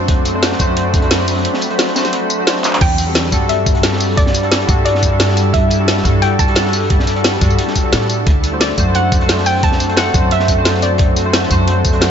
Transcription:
Already playing: F#2 F#3 A3 C4 D4 F#4 C5
0.08 B5, kick, closed hi-hat
0.25 closed hi-hat, tambourine
0.34 A3 D4 F#4 C5
0.43 snare, closed hi-hat
0.52 snare
0.58 F#2 A3 D4 F#4 C5, kick, closed hi-hat, tambourine
0.77 closed hi-hat
0.94 kick, closed hi-hat, tambourine
1.01 A3 D4 F#4 C5, closed hi-hat
1.11 snare, closed hi-hat
1.20 snare
1.28 closed hi-hat, open hi-hat, tambourine
1.45 closed hi-hat
1.54 snare
1.61 closed hi-hat, tambourine
1.70 A3 D4 F#4 C5, closed hi-hat
1.79 snare, closed hi-hat
1.89 closed hi-hat
1.95 A3 D4 F#4 C5, snare, closed hi-hat, tambourine
2.05 snare, tambourine
2.13 closed hi-hat
2.30 closed hi-hat, tambourine
2.38 A3 D4 F#4 C5
2.47 snare, closed hi-hat
2.56 snare
2.64 clap, closed hi-hat, tambourine
2.73 clap
2.81 E2 G3 D4 E4 A4 G5, kick, closed hi-hat, crash
2.98 closed hi-hat, tambourine
3.06 G3 D4 F#4 A4
3.15 snare, closed hi-hat
3.24 snare
3.31 G2 G3 D4 F#4 A4, kick, closed hi-hat, tambourine
3.49 E5, closed hi-hat
3.66 kick, closed hi-hat, tambourine
3.74 G3 D4 F#4 A4, closed hi-hat
3.83 snare, closed hi-hat
3.93 snare
4.00 closed hi-hat, open hi-hat, tambourine
4.17 D5, kick, closed hi-hat
4.26 snare
4.34 closed hi-hat, tambourine
4.43 G3 D4 F#4 A4, closed hi-hat
4.52 snare, closed hi-hat
4.60 closed hi-hat
4.67 G2 G3 D4 F#4 A4, kick, closed hi-hat, tambourine
4.85 D5, closed hi-hat
4.95 snare
5.03 kick, closed hi-hat, tambourine
5.10 G3 D4 F#4 A4
5.20 snare, closed hi-hat
5.28 snare
5.37 closed hi-hat, tambourine
5.53 E5, kick, closed hi-hat
5.71 closed hi-hat, tambourine
5.79 G3 D4 F#4 A4
5.88 snare, closed hi-hat
5.97 snare
6.04 G2 G3 D4 F#4 A4, kick, closed hi-hat, tambourine
6.22 G5, closed hi-hat
6.39 A5, kick, closed hi-hat, tambourine
6.47 G3 D4 F#4 A4, closed hi-hat
6.55 snare, closed hi-hat
6.65 snare
6.73 closed hi-hat, open hi-hat, tambourine
6.90 kick, closed hi-hat
6.99 snare
7.07 closed hi-hat, tambourine
7.16 G3 D4 F#4 A4, closed hi-hat
7.24 snare, closed hi-hat
7.33 closed hi-hat
7.40 G2 G3 D4 F#4 A4, kick, closed hi-hat, tambourine
7.50 tambourine
7.59 closed hi-hat
7.67 snare
7.76 kick, closed hi-hat, tambourine
7.83 G3 D4 F#4 A4
7.93 A2, snare, closed hi-hat
8.01 snare
8.10 closed hi-hat, tambourine
8.27 D2 F#3 C4, kick, closed hi-hat
8.44 closed hi-hat, tambourine
8.52 A3 D4 F#4 C5
8.61 D5, snare, closed hi-hat
8.69 snare
8.77 F#2 A3 D4 F#4 C5, kick, closed hi-hat, tambourine
8.95 F#5, closed hi-hat
9.12 kick, closed hi-hat, tambourine
9.20 A3 D4 F#4 C5, closed hi-hat
9.29 snare, closed hi-hat
9.38 snare
9.46 G5, closed hi-hat, open hi-hat, tambourine
9.63 A5, kick, closed hi-hat
9.72 snare
9.80 closed hi-hat, tambourine
9.88 A3 D4 F#4 C5, closed hi-hat
9.97 F#5, snare, closed hi-hat
10.06 closed hi-hat
10.13 F#2 A3 D4 F#4 C5, kick, closed hi-hat, tambourine
10.31 E5, closed hi-hat
10.39 snare
10.48 kick, closed hi-hat, tambourine
10.56 A3 D4 F#4 C5
10.65 snare, closed hi-hat
10.74 snare
10.82 D5, closed hi-hat, tambourine
10.98 kick, closed hi-hat
11.16 closed hi-hat, tambourine
11.25 A3 D4 F#4 C5
11.33 snare, closed hi-hat
11.43 snare
11.49 F#2 A3 D4 F#4 C5, kick, closed hi-hat, tambourine
11.68 closed hi-hat
11.85 kick, closed hi-hat, tambourine
11.92 A3 D4 F#4 C5, closed hi-hat
12.01 snare, closed hi-hat

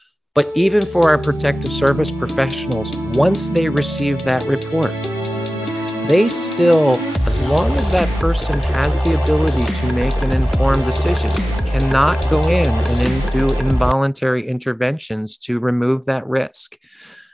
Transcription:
0.39 D2 D3 F3 A3 A4, closed hi-hat
0.51 D5
0.60 closed hi-hat
0.71 A5
0.81 closed hi-hat
1.02 G4, closed hi-hat
1.24 closed hi-hat
1.45 closed hi-hat
1.66 E4, closed hi-hat
1.87 closed hi-hat
2.08 closed hi-hat
2.29 E4, closed hi-hat
2.50 closed hi-hat
2.71 closed hi-hat
2.93 E4, closed hi-hat
3.14 closed hi-hat
3.35 E4, closed hi-hat
3.56 closed hi-hat
3.77 A2 C#4 E4 C#5, closed hi-hat, riser
3.84 E5
3.98 C#5, closed hi-hat
4.19 closed hi-hat
4.41 A4, closed hi-hat
4.62 closed hi-hat
4.83 closed hi-hat
5.04 G4, closed hi-hat
5.25 closed hi-hat
5.46 closed hi-hat
5.67 E4, closed hi-hat
5.88 closed hi-hat
6.09 closed hi-hat
6.31 E4, closed hi-hat
6.52 closed hi-hat
6.73 E4, closed hi-hat
6.94 closed hi-hat
7.15 D2 G4, kick, closed hi-hat, crash, sub drop
7.24 C5
7.36 closed hi-hat
7.55 D2 F5, closed hi-hat
7.78 cross-stick, open hi-hat
7.90 closed hi-hat
7.93 closed hi-hat
7.96 A1, snare, clap, closed hi-hat
8.11 closed hi-hat
8.21 A1, kick, cross-stick, closed hi-hat
8.42 closed hi-hat
8.53 cross-stick
8.63 D2, closed hi-hat
8.74 cross-stick
8.84 C2, closed hi-hat
9.05 D2, closed hi-hat
9.26 closed hi-hat
9.38 D2
9.48 cross-stick, open hi-hat
9.59 D2, closed hi-hat
9.62 closed hi-hat
9.65 snare, clap, closed hi-hat
9.80 closed hi-hat
9.90 cross-stick, closed hi-hat
10.01 F1, cross-stick
10.11 closed hi-hat
10.22 cross-stick
10.32 D2, kick, closed hi-hat
10.53 D2, kick, closed hi-hat
10.74 closed hi-hat
10.95 D2, closed hi-hat
11.17 cross-stick, open hi-hat
11.28 closed hi-hat
11.31 closed hi-hat
11.34 snare, clap, closed hi-hat
11.38 A1, closed hi-hat
11.49 closed hi-hat
11.59 A1, kick, cross-stick, closed hi-hat
11.80 closed hi-hat
11.91 cross-stick
12.01 D2, closed hi-hat
12.12 cross-stick
12.22 C2, closed hi-hat
12.43 D2, closed hi-hat
12.64 closed hi-hat
12.76 D2
12.86 cross-stick, open hi-hat
12.97 C2, closed hi-hat
13.00 closed hi-hat
13.03 snare, clap, closed hi-hat
13.07 closed hi-hat
13.18 E1, closed hi-hat
13.28 cross-stick, closed hi-hat
13.39 cross-stick
13.49 closed hi-hat
13.60 cross-stick
13.70 kick, closed hi-hat
13.81 D2

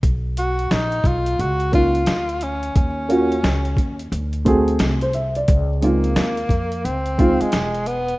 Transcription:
0.03 B1, kick, closed hi-hat
0.37 F#4, closed hi-hat
0.59 closed hi-hat
0.71 A#1 D#4, snare, closed hi-hat
0.92 closed hi-hat
1.04 B1 F4, kick, closed hi-hat
1.26 closed hi-hat
1.39 C#2 F#4, closed hi-hat
1.60 closed hi-hat
1.72 A#3 C#4 D#4 F4, kick, closed hi-hat
1.95 closed hi-hat
2.06 D2, snare, closed hi-hat
2.29 closed hi-hat
2.41 C#4, closed hi-hat
2.63 closed hi-hat
2.76 D#2 C#4, kick, closed hi-hat
3.09 A#3 C#4 F4 F#4, closed hi-hat
3.32 closed hi-hat
3.44 C#2, snare, closed hi-hat
3.65 closed hi-hat
3.76 D#2, kick, closed hi-hat
3.99 closed hi-hat
4.12 D2, closed hi-hat
4.33 closed hi-hat
4.45 A3 C4 F#4 G#4, kick, closed hi-hat
4.68 closed hi-hat
4.79 C2, snare, closed hi-hat
5.01 C5, closed hi-hat
5.13 E5, closed hi-hat
5.35 D5, closed hi-hat
5.48 C#2, kick, closed hi-hat
5.81 G#3 A#3 C4 D#4 F4, closed hi-hat
6.04 closed hi-hat
6.16 D#2, snare, closed hi-hat
6.37 closed hi-hat
6.49 F2, kick, closed hi-hat
6.72 closed hi-hat
6.85 C#2 C4, closed hi-hat
7.06 closed hi-hat
7.18 G#3 C4 D#4 F4, kick, closed hi-hat
7.40 G#3, muted upright bass stroke, closed hi-hat
7.52 E1, snare, closed hi-hat
7.74 closed hi-hat
7.86 B3, closed hi-hat
8.08 closed hi-hat

